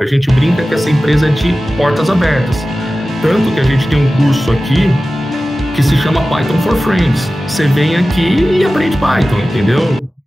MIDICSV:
0, 0, Header, 1, 4, 480
1, 0, Start_track
1, 0, Key_signature, 0, "minor"
1, 0, Tempo, 558140
1, 253, Time_signature, 4, 2, 24, 8
1, 8593, End_track
2, 0, Start_track
2, 0, Title_t, "Clean electric guitar"
2, 0, Program_c, 0, 27
2, 246, Note_on_c, 0, 45, 85
2, 253, Note_on_c, 0, 57, 92
2, 256, Note_on_c, 0, 60, 90
2, 264, Note_on_c, 0, 64, 81
2, 267, Note_on_c, 0, 69, 80
2, 491, Note_off_c, 0, 69, 0
2, 495, Note_on_c, 0, 69, 70
2, 503, Note_off_c, 0, 64, 0
2, 507, Note_on_c, 0, 64, 62
2, 512, Note_off_c, 0, 60, 0
2, 515, Note_on_c, 0, 60, 50
2, 728, Note_off_c, 0, 57, 0
2, 732, Note_on_c, 0, 57, 72
2, 736, Note_off_c, 0, 60, 0
2, 740, Note_on_c, 0, 60, 64
2, 742, Note_off_c, 0, 64, 0
2, 745, Note_on_c, 0, 64, 73
2, 750, Note_off_c, 0, 69, 0
2, 753, Note_on_c, 0, 69, 70
2, 967, Note_off_c, 0, 69, 0
2, 970, Note_on_c, 0, 69, 64
2, 983, Note_off_c, 0, 64, 0
2, 986, Note_on_c, 0, 64, 59
2, 991, Note_off_c, 0, 60, 0
2, 994, Note_on_c, 0, 60, 50
2, 1208, Note_off_c, 0, 45, 0
2, 1211, Note_on_c, 0, 45, 83
2, 1216, Note_off_c, 0, 60, 0
2, 1218, Note_off_c, 0, 57, 0
2, 1222, Note_on_c, 0, 57, 80
2, 1223, Note_off_c, 0, 64, 0
2, 1226, Note_on_c, 0, 60, 93
2, 1231, Note_off_c, 0, 69, 0
2, 1233, Note_on_c, 0, 64, 90
2, 1234, Note_on_c, 0, 69, 95
2, 1460, Note_off_c, 0, 69, 0
2, 1462, Note_off_c, 0, 64, 0
2, 1464, Note_on_c, 0, 69, 69
2, 1472, Note_on_c, 0, 64, 58
2, 1474, Note_off_c, 0, 60, 0
2, 1484, Note_on_c, 0, 60, 51
2, 1691, Note_off_c, 0, 57, 0
2, 1691, Note_off_c, 0, 60, 0
2, 1693, Note_off_c, 0, 45, 0
2, 1694, Note_on_c, 0, 57, 71
2, 1698, Note_off_c, 0, 64, 0
2, 1701, Note_on_c, 0, 60, 68
2, 1707, Note_off_c, 0, 69, 0
2, 1709, Note_on_c, 0, 64, 67
2, 1711, Note_on_c, 0, 69, 76
2, 1941, Note_off_c, 0, 69, 0
2, 1942, Note_off_c, 0, 64, 0
2, 1944, Note_on_c, 0, 69, 65
2, 1950, Note_off_c, 0, 60, 0
2, 1953, Note_on_c, 0, 64, 62
2, 1961, Note_on_c, 0, 60, 47
2, 2179, Note_off_c, 0, 60, 0
2, 2182, Note_on_c, 0, 45, 78
2, 2185, Note_off_c, 0, 57, 0
2, 2187, Note_off_c, 0, 64, 0
2, 2188, Note_on_c, 0, 57, 88
2, 2190, Note_on_c, 0, 60, 93
2, 2197, Note_on_c, 0, 64, 81
2, 2199, Note_off_c, 0, 69, 0
2, 2203, Note_on_c, 0, 69, 93
2, 2412, Note_off_c, 0, 69, 0
2, 2416, Note_off_c, 0, 64, 0
2, 2416, Note_on_c, 0, 69, 65
2, 2424, Note_off_c, 0, 60, 0
2, 2426, Note_on_c, 0, 64, 59
2, 2435, Note_on_c, 0, 60, 57
2, 2647, Note_off_c, 0, 57, 0
2, 2649, Note_off_c, 0, 60, 0
2, 2650, Note_on_c, 0, 57, 64
2, 2654, Note_off_c, 0, 64, 0
2, 2658, Note_off_c, 0, 45, 0
2, 2659, Note_on_c, 0, 60, 69
2, 2665, Note_on_c, 0, 64, 74
2, 2671, Note_off_c, 0, 69, 0
2, 2674, Note_on_c, 0, 69, 73
2, 2883, Note_off_c, 0, 69, 0
2, 2885, Note_off_c, 0, 64, 0
2, 2886, Note_on_c, 0, 69, 61
2, 2895, Note_on_c, 0, 64, 57
2, 2897, Note_off_c, 0, 60, 0
2, 2907, Note_on_c, 0, 60, 55
2, 3129, Note_off_c, 0, 60, 0
2, 3130, Note_off_c, 0, 57, 0
2, 3130, Note_on_c, 0, 45, 89
2, 3133, Note_on_c, 0, 57, 90
2, 3136, Note_off_c, 0, 64, 0
2, 3140, Note_on_c, 0, 60, 90
2, 3145, Note_off_c, 0, 69, 0
2, 3146, Note_on_c, 0, 64, 92
2, 3149, Note_on_c, 0, 69, 102
2, 3367, Note_off_c, 0, 69, 0
2, 3368, Note_off_c, 0, 64, 0
2, 3370, Note_on_c, 0, 69, 72
2, 3378, Note_on_c, 0, 64, 68
2, 3379, Note_off_c, 0, 60, 0
2, 3389, Note_on_c, 0, 60, 58
2, 3606, Note_off_c, 0, 57, 0
2, 3607, Note_off_c, 0, 60, 0
2, 3610, Note_on_c, 0, 57, 70
2, 3612, Note_off_c, 0, 45, 0
2, 3618, Note_off_c, 0, 64, 0
2, 3618, Note_on_c, 0, 60, 69
2, 3626, Note_off_c, 0, 69, 0
2, 3629, Note_on_c, 0, 64, 68
2, 3630, Note_on_c, 0, 69, 74
2, 3843, Note_off_c, 0, 69, 0
2, 3846, Note_on_c, 0, 69, 66
2, 3850, Note_off_c, 0, 64, 0
2, 3856, Note_off_c, 0, 60, 0
2, 3860, Note_on_c, 0, 64, 53
2, 3866, Note_on_c, 0, 60, 55
2, 4083, Note_off_c, 0, 57, 0
2, 4083, Note_off_c, 0, 64, 0
2, 4086, Note_off_c, 0, 60, 0
2, 4086, Note_on_c, 0, 50, 84
2, 4093, Note_on_c, 0, 62, 81
2, 4097, Note_off_c, 0, 69, 0
2, 4100, Note_on_c, 0, 69, 106
2, 4101, Note_on_c, 0, 65, 93
2, 4325, Note_off_c, 0, 69, 0
2, 4328, Note_on_c, 0, 69, 73
2, 4330, Note_off_c, 0, 65, 0
2, 4340, Note_on_c, 0, 65, 64
2, 4349, Note_off_c, 0, 62, 0
2, 4352, Note_on_c, 0, 62, 54
2, 4564, Note_off_c, 0, 50, 0
2, 4574, Note_on_c, 0, 50, 66
2, 4575, Note_off_c, 0, 65, 0
2, 4581, Note_off_c, 0, 62, 0
2, 4584, Note_on_c, 0, 62, 69
2, 4585, Note_on_c, 0, 65, 71
2, 4589, Note_off_c, 0, 69, 0
2, 4593, Note_on_c, 0, 69, 72
2, 4812, Note_off_c, 0, 69, 0
2, 4816, Note_on_c, 0, 69, 58
2, 4817, Note_off_c, 0, 65, 0
2, 4827, Note_on_c, 0, 65, 52
2, 4836, Note_off_c, 0, 62, 0
2, 4839, Note_on_c, 0, 62, 51
2, 5039, Note_off_c, 0, 50, 0
2, 5049, Note_on_c, 0, 50, 77
2, 5050, Note_off_c, 0, 62, 0
2, 5054, Note_off_c, 0, 65, 0
2, 5061, Note_on_c, 0, 62, 86
2, 5064, Note_on_c, 0, 65, 97
2, 5069, Note_off_c, 0, 69, 0
2, 5073, Note_on_c, 0, 69, 97
2, 5295, Note_off_c, 0, 65, 0
2, 5295, Note_off_c, 0, 69, 0
2, 5299, Note_on_c, 0, 69, 67
2, 5306, Note_off_c, 0, 62, 0
2, 5306, Note_on_c, 0, 65, 68
2, 5317, Note_on_c, 0, 62, 57
2, 5514, Note_off_c, 0, 50, 0
2, 5522, Note_off_c, 0, 62, 0
2, 5524, Note_on_c, 0, 50, 68
2, 5530, Note_off_c, 0, 65, 0
2, 5532, Note_on_c, 0, 62, 73
2, 5540, Note_on_c, 0, 65, 68
2, 5543, Note_off_c, 0, 69, 0
2, 5547, Note_on_c, 0, 69, 73
2, 5761, Note_off_c, 0, 69, 0
2, 5764, Note_off_c, 0, 65, 0
2, 5765, Note_on_c, 0, 69, 68
2, 5774, Note_on_c, 0, 65, 54
2, 5776, Note_off_c, 0, 62, 0
2, 5787, Note_on_c, 0, 62, 54
2, 5994, Note_off_c, 0, 50, 0
2, 5999, Note_off_c, 0, 65, 0
2, 6001, Note_off_c, 0, 62, 0
2, 6008, Note_on_c, 0, 55, 93
2, 6011, Note_on_c, 0, 62, 90
2, 6020, Note_on_c, 0, 59, 92
2, 6022, Note_off_c, 0, 69, 0
2, 6025, Note_on_c, 0, 69, 103
2, 6242, Note_off_c, 0, 69, 0
2, 6244, Note_off_c, 0, 59, 0
2, 6246, Note_on_c, 0, 69, 65
2, 6253, Note_off_c, 0, 62, 0
2, 6254, Note_on_c, 0, 59, 65
2, 6263, Note_on_c, 0, 62, 53
2, 6473, Note_off_c, 0, 55, 0
2, 6479, Note_off_c, 0, 62, 0
2, 6484, Note_on_c, 0, 55, 59
2, 6488, Note_off_c, 0, 59, 0
2, 6489, Note_on_c, 0, 62, 73
2, 6498, Note_off_c, 0, 69, 0
2, 6498, Note_on_c, 0, 59, 71
2, 6501, Note_on_c, 0, 69, 74
2, 6712, Note_off_c, 0, 69, 0
2, 6715, Note_off_c, 0, 59, 0
2, 6716, Note_on_c, 0, 69, 60
2, 6725, Note_off_c, 0, 62, 0
2, 6725, Note_on_c, 0, 59, 57
2, 6735, Note_on_c, 0, 62, 46
2, 6941, Note_off_c, 0, 55, 0
2, 6952, Note_off_c, 0, 59, 0
2, 6952, Note_off_c, 0, 62, 0
2, 6952, Note_on_c, 0, 55, 76
2, 6962, Note_on_c, 0, 62, 93
2, 6963, Note_on_c, 0, 59, 94
2, 6969, Note_off_c, 0, 69, 0
2, 6973, Note_on_c, 0, 69, 92
2, 7189, Note_off_c, 0, 69, 0
2, 7192, Note_off_c, 0, 59, 0
2, 7192, Note_on_c, 0, 69, 65
2, 7202, Note_on_c, 0, 59, 62
2, 7205, Note_off_c, 0, 62, 0
2, 7215, Note_on_c, 0, 62, 57
2, 7423, Note_off_c, 0, 55, 0
2, 7433, Note_off_c, 0, 62, 0
2, 7434, Note_on_c, 0, 55, 68
2, 7438, Note_off_c, 0, 59, 0
2, 7443, Note_on_c, 0, 62, 70
2, 7449, Note_on_c, 0, 59, 67
2, 7452, Note_off_c, 0, 69, 0
2, 7456, Note_on_c, 0, 69, 74
2, 7671, Note_off_c, 0, 69, 0
2, 7674, Note_on_c, 0, 69, 64
2, 7676, Note_off_c, 0, 59, 0
2, 7686, Note_on_c, 0, 59, 59
2, 7689, Note_off_c, 0, 62, 0
2, 7699, Note_on_c, 0, 62, 49
2, 7908, Note_off_c, 0, 55, 0
2, 7913, Note_on_c, 0, 45, 82
2, 7914, Note_off_c, 0, 59, 0
2, 7919, Note_on_c, 0, 57, 86
2, 7920, Note_off_c, 0, 62, 0
2, 7926, Note_on_c, 0, 60, 90
2, 7928, Note_on_c, 0, 64, 101
2, 7930, Note_off_c, 0, 69, 0
2, 7933, Note_on_c, 0, 69, 100
2, 8152, Note_off_c, 0, 69, 0
2, 8156, Note_on_c, 0, 69, 63
2, 8162, Note_off_c, 0, 64, 0
2, 8166, Note_on_c, 0, 64, 62
2, 8173, Note_off_c, 0, 60, 0
2, 8176, Note_on_c, 0, 60, 58
2, 8394, Note_off_c, 0, 57, 0
2, 8397, Note_on_c, 0, 57, 66
2, 8401, Note_off_c, 0, 60, 0
2, 8404, Note_on_c, 0, 60, 69
2, 8411, Note_off_c, 0, 64, 0
2, 8415, Note_on_c, 0, 64, 77
2, 8417, Note_off_c, 0, 69, 0
2, 8420, Note_on_c, 0, 69, 70
2, 8593, Note_off_c, 0, 45, 0
2, 8593, Note_off_c, 0, 57, 0
2, 8593, Note_off_c, 0, 60, 0
2, 8593, Note_off_c, 0, 64, 0
2, 8593, Note_off_c, 0, 69, 0
2, 8593, End_track
3, 0, Start_track
3, 0, Title_t, "Distorted electric guitar"
3, 0, Program_c, 1, 30
3, 244, Note_on_c, 1, 45, 87
3, 259, Note_on_c, 1, 52, 75
3, 267, Note_on_c, 1, 57, 87
3, 722, Note_off_c, 1, 45, 0
3, 725, Note_on_c, 1, 45, 59
3, 733, Note_off_c, 1, 52, 0
3, 737, Note_on_c, 1, 52, 72
3, 745, Note_off_c, 1, 57, 0
3, 749, Note_on_c, 1, 57, 74
3, 959, Note_off_c, 1, 57, 0
3, 962, Note_on_c, 1, 57, 63
3, 982, Note_off_c, 1, 52, 0
3, 985, Note_on_c, 1, 52, 49
3, 1438, Note_off_c, 1, 57, 0
3, 1442, Note_on_c, 1, 57, 74
3, 1459, Note_off_c, 1, 52, 0
3, 1470, Note_on_c, 1, 52, 52
3, 1673, Note_off_c, 1, 45, 0
3, 1676, Note_on_c, 1, 45, 72
3, 1679, Note_off_c, 1, 52, 0
3, 1689, Note_on_c, 1, 52, 65
3, 1695, Note_off_c, 1, 57, 0
3, 1699, Note_on_c, 1, 57, 68
3, 2145, Note_off_c, 1, 45, 0
3, 2155, Note_on_c, 1, 45, 85
3, 2159, Note_off_c, 1, 52, 0
3, 2169, Note_on_c, 1, 52, 83
3, 2177, Note_off_c, 1, 57, 0
3, 2180, Note_on_c, 1, 57, 93
3, 2622, Note_off_c, 1, 45, 0
3, 2633, Note_on_c, 1, 45, 68
3, 2639, Note_off_c, 1, 52, 0
3, 2649, Note_on_c, 1, 52, 77
3, 2656, Note_off_c, 1, 57, 0
3, 2659, Note_on_c, 1, 57, 77
3, 2877, Note_off_c, 1, 57, 0
3, 2881, Note_on_c, 1, 57, 62
3, 2895, Note_off_c, 1, 52, 0
3, 2906, Note_on_c, 1, 52, 55
3, 3124, Note_off_c, 1, 45, 0
3, 3356, Note_off_c, 1, 57, 0
3, 3359, Note_on_c, 1, 57, 71
3, 3377, Note_off_c, 1, 52, 0
3, 3387, Note_on_c, 1, 52, 60
3, 3611, Note_off_c, 1, 52, 0
3, 3611, Note_on_c, 1, 45, 67
3, 3621, Note_on_c, 1, 52, 70
3, 3631, Note_off_c, 1, 57, 0
3, 3635, Note_on_c, 1, 57, 70
3, 4078, Note_off_c, 1, 45, 0
3, 4083, Note_off_c, 1, 52, 0
3, 4086, Note_on_c, 1, 50, 86
3, 4101, Note_off_c, 1, 57, 0
3, 4101, Note_on_c, 1, 57, 85
3, 4111, Note_on_c, 1, 62, 95
3, 4557, Note_off_c, 1, 50, 0
3, 4567, Note_on_c, 1, 50, 71
3, 4580, Note_off_c, 1, 57, 0
3, 4583, Note_on_c, 1, 57, 70
3, 4587, Note_off_c, 1, 62, 0
3, 4591, Note_on_c, 1, 62, 74
3, 4796, Note_off_c, 1, 62, 0
3, 4799, Note_on_c, 1, 62, 67
3, 4822, Note_off_c, 1, 57, 0
3, 4826, Note_on_c, 1, 57, 52
3, 5050, Note_off_c, 1, 50, 0
3, 5264, Note_off_c, 1, 62, 0
3, 5275, Note_on_c, 1, 62, 71
3, 5296, Note_off_c, 1, 57, 0
3, 5299, Note_on_c, 1, 57, 53
3, 5521, Note_on_c, 1, 50, 60
3, 5529, Note_off_c, 1, 57, 0
3, 5532, Note_on_c, 1, 57, 67
3, 5533, Note_off_c, 1, 62, 0
3, 5543, Note_on_c, 1, 62, 81
3, 5992, Note_off_c, 1, 50, 0
3, 6003, Note_off_c, 1, 62, 0
3, 6007, Note_on_c, 1, 43, 81
3, 6017, Note_on_c, 1, 50, 94
3, 6027, Note_off_c, 1, 57, 0
3, 6030, Note_on_c, 1, 55, 98
3, 6470, Note_off_c, 1, 43, 0
3, 6480, Note_on_c, 1, 43, 67
3, 6481, Note_off_c, 1, 50, 0
3, 6491, Note_off_c, 1, 55, 0
3, 6492, Note_on_c, 1, 50, 67
3, 6501, Note_on_c, 1, 55, 72
3, 6708, Note_off_c, 1, 55, 0
3, 6719, Note_on_c, 1, 55, 65
3, 6732, Note_off_c, 1, 50, 0
3, 6742, Note_on_c, 1, 50, 51
3, 6966, Note_off_c, 1, 43, 0
3, 7194, Note_off_c, 1, 55, 0
3, 7204, Note_on_c, 1, 55, 71
3, 7224, Note_off_c, 1, 50, 0
3, 7235, Note_on_c, 1, 50, 52
3, 7456, Note_on_c, 1, 43, 61
3, 7457, Note_off_c, 1, 50, 0
3, 7468, Note_off_c, 1, 55, 0
3, 7468, Note_on_c, 1, 50, 66
3, 7478, Note_on_c, 1, 55, 66
3, 7919, Note_off_c, 1, 43, 0
3, 7924, Note_off_c, 1, 50, 0
3, 7927, Note_on_c, 1, 45, 75
3, 7930, Note_off_c, 1, 55, 0
3, 7941, Note_on_c, 1, 52, 81
3, 7951, Note_on_c, 1, 57, 98
3, 8416, Note_off_c, 1, 45, 0
3, 8419, Note_on_c, 1, 45, 64
3, 8427, Note_off_c, 1, 52, 0
3, 8430, Note_on_c, 1, 52, 75
3, 8438, Note_off_c, 1, 57, 0
3, 8442, Note_on_c, 1, 57, 72
3, 8593, Note_off_c, 1, 45, 0
3, 8593, Note_off_c, 1, 52, 0
3, 8593, Note_off_c, 1, 57, 0
3, 8593, End_track
4, 0, Start_track
4, 0, Title_t, "Drums"
4, 254, Note_on_c, 9, 36, 102
4, 254, Note_on_c, 9, 46, 65
4, 340, Note_off_c, 9, 36, 0
4, 340, Note_off_c, 9, 46, 0
4, 496, Note_on_c, 9, 46, 45
4, 582, Note_off_c, 9, 46, 0
4, 730, Note_on_c, 9, 46, 64
4, 816, Note_off_c, 9, 46, 0
4, 970, Note_on_c, 9, 46, 44
4, 971, Note_on_c, 9, 36, 76
4, 1056, Note_off_c, 9, 46, 0
4, 1057, Note_off_c, 9, 36, 0
4, 1205, Note_on_c, 9, 46, 58
4, 1211, Note_on_c, 9, 36, 94
4, 1291, Note_off_c, 9, 46, 0
4, 1297, Note_off_c, 9, 36, 0
4, 1440, Note_on_c, 9, 46, 49
4, 1448, Note_on_c, 9, 36, 67
4, 1526, Note_off_c, 9, 46, 0
4, 1534, Note_off_c, 9, 36, 0
4, 1686, Note_on_c, 9, 46, 64
4, 1772, Note_off_c, 9, 46, 0
4, 1918, Note_on_c, 9, 46, 49
4, 1927, Note_on_c, 9, 36, 77
4, 2004, Note_off_c, 9, 46, 0
4, 2013, Note_off_c, 9, 36, 0
4, 2168, Note_on_c, 9, 46, 67
4, 2169, Note_on_c, 9, 36, 110
4, 2254, Note_off_c, 9, 46, 0
4, 2255, Note_off_c, 9, 36, 0
4, 2407, Note_on_c, 9, 46, 44
4, 2493, Note_off_c, 9, 46, 0
4, 2648, Note_on_c, 9, 46, 63
4, 2734, Note_off_c, 9, 46, 0
4, 2893, Note_on_c, 9, 46, 46
4, 2979, Note_off_c, 9, 46, 0
4, 3130, Note_on_c, 9, 36, 96
4, 3136, Note_on_c, 9, 46, 58
4, 3216, Note_off_c, 9, 36, 0
4, 3222, Note_off_c, 9, 46, 0
4, 3370, Note_on_c, 9, 36, 71
4, 3371, Note_on_c, 9, 46, 41
4, 3456, Note_off_c, 9, 36, 0
4, 3457, Note_off_c, 9, 46, 0
4, 3611, Note_on_c, 9, 46, 59
4, 3697, Note_off_c, 9, 46, 0
4, 3850, Note_on_c, 9, 36, 78
4, 3851, Note_on_c, 9, 46, 45
4, 3936, Note_off_c, 9, 36, 0
4, 3937, Note_off_c, 9, 46, 0
4, 4089, Note_on_c, 9, 46, 62
4, 4090, Note_on_c, 9, 36, 105
4, 4175, Note_off_c, 9, 46, 0
4, 4176, Note_off_c, 9, 36, 0
4, 4331, Note_on_c, 9, 46, 50
4, 4417, Note_off_c, 9, 46, 0
4, 4574, Note_on_c, 9, 46, 64
4, 4660, Note_off_c, 9, 46, 0
4, 4805, Note_on_c, 9, 46, 49
4, 4810, Note_on_c, 9, 36, 70
4, 4891, Note_off_c, 9, 46, 0
4, 4896, Note_off_c, 9, 36, 0
4, 5050, Note_on_c, 9, 46, 63
4, 5051, Note_on_c, 9, 36, 91
4, 5136, Note_off_c, 9, 46, 0
4, 5137, Note_off_c, 9, 36, 0
4, 5292, Note_on_c, 9, 36, 74
4, 5292, Note_on_c, 9, 46, 50
4, 5378, Note_off_c, 9, 36, 0
4, 5378, Note_off_c, 9, 46, 0
4, 5530, Note_on_c, 9, 46, 65
4, 5616, Note_off_c, 9, 46, 0
4, 5773, Note_on_c, 9, 36, 80
4, 5777, Note_on_c, 9, 46, 46
4, 5859, Note_off_c, 9, 36, 0
4, 5863, Note_off_c, 9, 46, 0
4, 6011, Note_on_c, 9, 46, 70
4, 6012, Note_on_c, 9, 36, 103
4, 6097, Note_off_c, 9, 46, 0
4, 6098, Note_off_c, 9, 36, 0
4, 6252, Note_on_c, 9, 46, 48
4, 6338, Note_off_c, 9, 46, 0
4, 6490, Note_on_c, 9, 46, 61
4, 6576, Note_off_c, 9, 46, 0
4, 6728, Note_on_c, 9, 46, 46
4, 6814, Note_off_c, 9, 46, 0
4, 6968, Note_on_c, 9, 46, 57
4, 6971, Note_on_c, 9, 36, 102
4, 7054, Note_off_c, 9, 46, 0
4, 7057, Note_off_c, 9, 36, 0
4, 7207, Note_on_c, 9, 46, 39
4, 7210, Note_on_c, 9, 36, 73
4, 7293, Note_off_c, 9, 46, 0
4, 7296, Note_off_c, 9, 36, 0
4, 7453, Note_on_c, 9, 46, 64
4, 7539, Note_off_c, 9, 46, 0
4, 7688, Note_on_c, 9, 46, 41
4, 7689, Note_on_c, 9, 36, 74
4, 7774, Note_off_c, 9, 46, 0
4, 7775, Note_off_c, 9, 36, 0
4, 7927, Note_on_c, 9, 46, 61
4, 7929, Note_on_c, 9, 36, 108
4, 8013, Note_off_c, 9, 46, 0
4, 8015, Note_off_c, 9, 36, 0
4, 8168, Note_on_c, 9, 46, 45
4, 8254, Note_off_c, 9, 46, 0
4, 8408, Note_on_c, 9, 38, 92
4, 8408, Note_on_c, 9, 46, 60
4, 8494, Note_off_c, 9, 38, 0
4, 8494, Note_off_c, 9, 46, 0
4, 8593, End_track
0, 0, End_of_file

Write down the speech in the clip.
A gente brinca que essa empresa é de portas abertas. Tanto que a gente tem um curso aqui que se chama Python for Friends. Você vem aqui e aprende Python, entendeu?